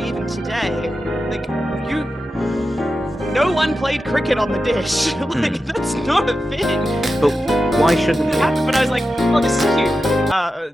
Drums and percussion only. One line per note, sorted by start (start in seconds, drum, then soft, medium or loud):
6.63 tambourine medium
6.86 tambourine medium
7.04 clap medium
7.04 tambourine medium
7.29 tambourine medium
7.48 tambourine medium
7.72 tambourine medium
7.89 clap loud
7.89 tambourine medium
8.14 tambourine medium
8.33 tambourine medium
8.56 tambourine medium
8.74 clap medium
8.74 tambourine medium
8.98 tambourine medium
9.18 tambourine medium
9.42 tambourine medium
9.60 clap medium
9.60 tambourine medium
9.85 tambourine medium
10.03 tambourine medium
10.27 tambourine medium